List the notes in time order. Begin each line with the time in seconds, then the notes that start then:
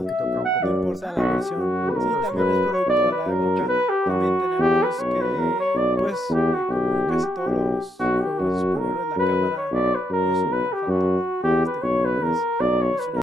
0.05 E5
0.22 B1
0.45 F#5
0.63 F#2 D5
1.16 B1 F#4
1.41 G4
1.57 F#2 F#4
1.90 B4
1.96 B1 A#4
2.29 C#5
2.34 F#2 B4
2.73 C#5
2.87 B1 D5
3.12 B4
3.26 F#2 A#4
3.64 B1 B4
3.89 G4
4.06 F#2 F#4
4.58 E2 G4
4.83 B4
4.99 B1 C#5
5.21 B4
5.37 E2 A#4
5.60 C#5
5.74 B1 D5
5.96 C#5
6.12 B4
6.29 E2 G4
6.54 F#4
6.68 B1 G4
7.08 E2 F#4
7.23 G4
7.36 F#4
7.46 B1 G4
7.99 B1 F#4
8.21 G4
8.38 F#2 F#4
8.78 B1 A#4
9.16 F#2 B4
9.57 C#5
9.71 B1 D5
9.95 B4
10.10 F#2 A#4
10.49 B1 B4
10.73 G4
10.87 F#2 F#4
11.43 E2 G4
11.66 B4
11.82 B1 C#5
12.05 B4
12.21 E2 A#4
12.60 B1 D5
12.81 C#5
12.99 B4
13.11 B1 B4
13.17 A#4